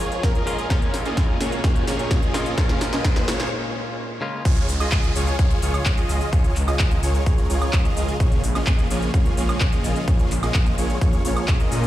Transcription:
Already playing: F3 G#3 C#4 F4 G#4 C#5 G#5, riser
0.00 C#2 F4 G#4 C#5
0.12 closed hi-hat
0.23 C#2 A#4, kick, snare, closed hi-hat
0.35 F4 G#4 D#5, closed hi-hat
0.46 C#2 A#2 F3 G#3 C#4 F4, open hi-hat
0.59 closed hi-hat
0.69 A#1 A#2 G#3 A#3 C#4 F4 G#4 A#4 C#5, kick, snare, closed hi-hat
0.82 closed hi-hat
0.94 A#1, snare, open hi-hat
1.05 A#3 C#4 F4 G#4 D#5, closed hi-hat
1.17 A#1, kick, snare, closed hi-hat
1.40 A#1 A#3 C#4 F4 G#4 C#5, snare, open hi-hat
1.52 closed hi-hat
1.64 A#1 A#3 C#4 F4 G#4 C#5, kick, snare, closed hi-hat
1.76 closed hi-hat
1.87 A#1 A#3 C#4 F4 G#4 C#5, snare, open hi-hat
1.99 closed hi-hat
2.11 A#1, kick, snare, closed hi-hat
2.23 A#3 C#4 F4 G#4 D#5, closed hi-hat
2.33 A#1 A#2 G#3 A#3 C#4 F4, snare, open hi-hat
2.46 closed hi-hat
2.56 A#1 A#2 G#3 A#3 C#4 F4 G#4, kick, snare, closed hi-hat
2.69 snare, closed hi-hat
2.81 A#1, snare, open hi-hat
2.93 A#3 C#4 F4 G#4 D#5, snare, closed hi-hat
3.04 A#1, kick, snare, closed hi-hat
3.16 snare, closed hi-hat
3.28 A#1 A#3 C#4 F4 G#4 C#5, snare, open hi-hat
3.40 snare, closed hi-hat
4.21 C#3 G#3 A#3 C#4 F4
4.45 C#2 C#3 F3 G#3 F4 G#4 C#5, kick, closed hi-hat, crash, downlifter, cabasa
4.57 closed hi-hat, cabasa
4.69 C#2, open hi-hat, cabasa
4.80 F4 G#4 D#5, closed hi-hat, cabasa, high woodblock
4.92 C#2, kick, clap, closed hi-hat, cabasa
5.04 closed hi-hat, cabasa
5.16 C#2 F4 G#4 C#5, open hi-hat, cabasa
5.27 closed hi-hat, cabasa
5.39 C#2 F4 G#4 C#5, kick, closed hi-hat, cabasa
5.51 closed hi-hat, cabasa
5.62 C#2 F4 G#4 C#5, open hi-hat, cabasa
5.74 closed hi-hat, cabasa, high woodblock
5.86 C#2, kick, clap, closed hi-hat, cabasa
5.98 F4 G#4 D#5, closed hi-hat, cabasa
6.09 C#2, open hi-hat, cabasa
6.21 closed hi-hat, cabasa
6.33 C#2 F4 G#4 A#4 C#5, kick, closed hi-hat, cabasa
6.44 closed hi-hat, cabasa
6.56 C#2, clap, open hi-hat, cabasa
6.68 F4 G#4 D#5, closed hi-hat, cabasa, high woodblock
6.79 C#2, kick, clap, closed hi-hat, cabasa
6.91 closed hi-hat, cabasa
7.03 C#2 F4 G#4 C#5, open hi-hat, cabasa
7.15 closed hi-hat, cabasa
7.26 C#2 F4 G#4 C#5, kick, closed hi-hat, cabasa
7.38 closed hi-hat, cabasa
7.50 C#2 F4 G#4 C#5, open hi-hat, cabasa
7.62 closed hi-hat, cabasa, high woodblock
7.73 C#2, kick, clap, closed hi-hat, cabasa
7.85 F4 G#4 D#5, closed hi-hat, cabasa
7.97 C#2, open hi-hat, cabasa
8.08 closed hi-hat, cabasa
8.20 A#1 A#3 C#4 F4 G#4 C#5, kick, closed hi-hat, cabasa
8.32 closed hi-hat, cabasa
8.43 A#1, open hi-hat, cabasa
8.55 A#3 C#4 F4 G#4 D#5, closed hi-hat, cabasa, high woodblock
8.67 A#1, kick, clap, closed hi-hat, cabasa
8.79 closed hi-hat, cabasa
8.90 A#1 A#3 C#4 F4 G#4 C#5, open hi-hat, cabasa
9.02 closed hi-hat, cabasa
9.14 A#1 A#3 C#4 F4 G#4 C#5, kick, closed hi-hat, cabasa
9.26 closed hi-hat, cabasa
9.37 A#1 A#3 C#4 F4 G#4 C#5, open hi-hat, cabasa
9.49 closed hi-hat, cabasa, high woodblock
9.61 A#1, kick, clap, closed hi-hat, cabasa
9.73 A#3 C#4 F4 G#4 D#5, closed hi-hat, cabasa
9.84 A#1, open hi-hat, cabasa
9.96 closed hi-hat, cabasa
10.08 A#1 A#3 C#4 F4 G#4 C#5, kick, closed hi-hat, cabasa
10.20 closed hi-hat, cabasa
10.31 A#1, clap, open hi-hat, cabasa
10.43 A#3 C#4 F4 G#4 D#5, closed hi-hat, cabasa, high woodblock
10.54 A#1, kick, clap, closed hi-hat, cabasa
10.66 closed hi-hat, cabasa
10.78 A#1 A#3 C#4 F4 G#4 C#5, open hi-hat, cabasa
10.90 closed hi-hat, cabasa
11.01 A#1 A#3 C#4 F4 G#4 C#5, kick, closed hi-hat, cabasa
11.13 closed hi-hat, cabasa
11.25 A#1 A#3 C#4 F4 G#4 C#5, open hi-hat, cabasa
11.37 closed hi-hat, cabasa, high woodblock
11.48 A#1, kick, clap, closed hi-hat, cabasa
11.60 A#3 C#4 F4 G#4 D#5, closed hi-hat, cabasa
11.72 A#2, open hi-hat, cabasa
11.83 closed hi-hat

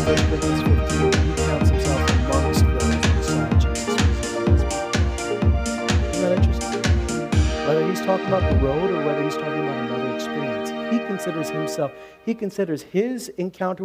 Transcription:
Already playing: A#4 D#5 G5 D#6, impact
0.06 D#2 D#3 A#3 D#4 G4 D#5
0.18 D#3 D#4 G4 D#5, kick, clap
0.30 G4
0.42 D#2 D#3 A#3 D#4 G4 D#5, open hi-hat
0.66 D#3 A#3 D#4 G4 G5, kick
0.78 D#3 A#3 D#4 G4 D#5
0.90 D#2 D#3 A#3 D#4 G4 G5, open hi-hat
1.02 G4
1.13 D#3 A#3 D#4 G4 C5, kick, clap
1.37 D#2 D#3 A#3 D#4 G4 F5, open hi-hat
1.49 D#5
1.61 D#3 A#3 D#4 G4 D#5, kick
1.73 D#3 A#3 D#4 G4 F5
1.85 D#2 D#4, open hi-hat
1.97 D#2 D#3 A#3 D#4 G4 D#5
2.08 D#3 A#3 D#4 G4 D#5, kick, clap
2.21 D#5
2.32 D#2 D#3 A#3 D#4 G4 D#5, open hi-hat
2.44 G4
2.56 D#3 A#3 D#4 G4 G5, kick
2.68 D#3 A#3 D#4 G4 D#5
2.80 D#2 D#3 A#3 D#4 G4 G5, open hi-hat
2.92 D#5, clap
3.04 D#3 A#3 D#4 G4 C5, kick, clap
3.16 G4
3.28 D#2 A#2 A#3 D#4 G4 F5, open hi-hat
3.51 A#2 A#3 D4 F4 D5 F5 D6, kick
3.64 A#2 A#3 D4 F4 D5 F5
3.75 D4, open hi-hat
3.87 A#2 A#3 D4 F4 G#4 D5
3.99 A#2 A#3 D4 F4, kick, clap
4.23 A#2 A#3 D4 F4 D5, open hi-hat
4.35 D5
4.47 A#2 A#3 D4 F4 G5, kick
4.59 A#2 A#3 D4 F4 G#4 D5
4.70 A#2 A#3 D4 F4 G5, open hi-hat
4.94 A#2 A#3 D4 F4 C5, kick, clap
5.06 D5
5.18 A#2 A#3 D4 F4 F5, open hi-hat
5.30 G#4
5.42 A#2 A#3 D4 F4 D5, kick
5.54 A#2 A#3 D4 F4 F5
5.66 A#3, open hi-hat
5.78 A#2 A#3 D4 F4 D5
5.89 A#2 A#3 D4 F4 D5, kick, clap
6.02 G#4
6.13 A#2 A#3 D4 F4 D5, open hi-hat
6.37 A#2 A#3 D4 F4 G5, kick
6.49 A#2 A#3 D4 F4 D5
6.61 A#2 A#3 D4 F4 G5, open hi-hat
6.73 G#4, clap
6.84 A#2 A#3 D4 F4 C5, kick, clap
7.09 D#3 A#3 D4 F4 F5, open hi-hat
7.21 D5
7.32 A#3 D#4 G4 D#5 G5, kick, crash
8.28 mid tom
8.40 floor tom
8.51 kick

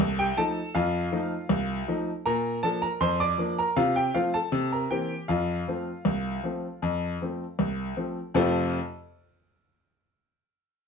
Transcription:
Already playing: A4
0.00 C2
0.19 G4 G5
0.37 F3 A3 D#4 A4 A5
0.75 F2 F4 F5
1.12 F3 A3 D#4
1.49 C2
1.88 F3 A3 D#4
2.26 A#2 A#4 A#5
2.63 F3 A#3 D4 A4 A5
2.82 A#4 A#5
3.00 F2 C5 C6
3.20 D5 D6
3.38 F3 A#3 D4
3.59 A#4 A#5
3.76 C3 F4 F5
3.96 G4 G5
4.14 F3 A3 C4 F4 F5
4.34 A4 A5
4.52 C3
4.72 A#4 A#5
4.91 E3 A#3 C4 G4 G5
5.28 F2 F4 F5
5.68 F3 A3 C4
6.05 C2
6.43 F3 A3 C4
6.82 F2
7.22 F3 A3 C4
7.59 C2
7.97 F3 A3 C4
8.34 F2 C3 A3 C4 F4 A4

